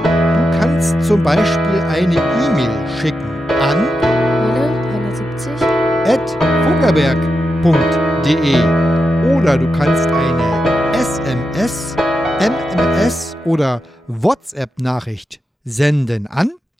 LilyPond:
<<
  \new Staff \with { instrumentName = "Grand piano" } { \time 4/4 \key e \major \tempo 4 = 113 << { r1 | r1 | r1 | r1 |
r2. <e'' cis'''>8 <dis'' b''>16 <b' gis''>16~ | <b' gis''>16 r2 r16 gis''8 fis''8 e''8 | r1 | } \\ { <e' gis' b' dis'' e''>4. r4 <e' gis' b' dis'' e''>4 r8 | <e' gis' b' cis'' dis''>4. r4 <e' gis' b' cis'' dis'' e''>4 <e' fis' a' b' e''>8~ | <e' fis' a' b' e''>4 r4. <e' fis' a' b' e''>4 r8 | <dis' e' gis' b' dis''>4. r4 <dis' e' gis' b' cis'' dis''>4 r8 |
<e' gis' b' dis''>4. r4 <e' gis' b' dis''>4 r8 | <e' b' cis'' dis''>4. r4 <e' b' cis'' dis''>4 r8 | <e' gis' b' dis''>8 r2. r8 | } >> }
  \new Staff \with { instrumentName = "Grand piano" } { \clef bass \time 4/4 \key e \major <e, e>1 | <cis, cis>2.~ <cis, cis>8 <b,, b,>8~ | <b,, b,>2.~ <b,, b,>8 r8 | <e, e>1 |
<e, e>1 | <cis, cis>1 | e,8 r2. r8 | }
>>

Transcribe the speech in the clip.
Du kannst zum Beispiel eine E-Mail schicken an Welle 370. at funkerberg.de oder du kannst eine SMS, MMS oder WhatsApp-Nachricht senden an